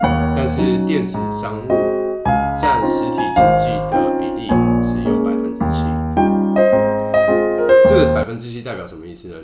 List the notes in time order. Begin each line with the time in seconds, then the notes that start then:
0.03 D#2 C#5 F#5
0.58 F#3 C#4 D#4
1.14 G#2
1.70 G#3 C4 F#4 D#5
2.25 C#2 F5 G#5
2.63 A#5
2.82 C4 C#4 D#4 F4
3.18 G#5
3.36 G#1 C5 F5
3.92 C4 C#4 D#4 F4 G5
4.49 A#1 A#2 C#5 G#5
5.05 G#3 A#3 C#4
5.60 D#2
6.16 G3 C#4 D#4 F4 G5
6.56 C5 D#5
6.72 G#2 C4
7.14 D#5
7.28 G#3 C4 F4
7.58 A#4
7.69 C5
7.84 D#2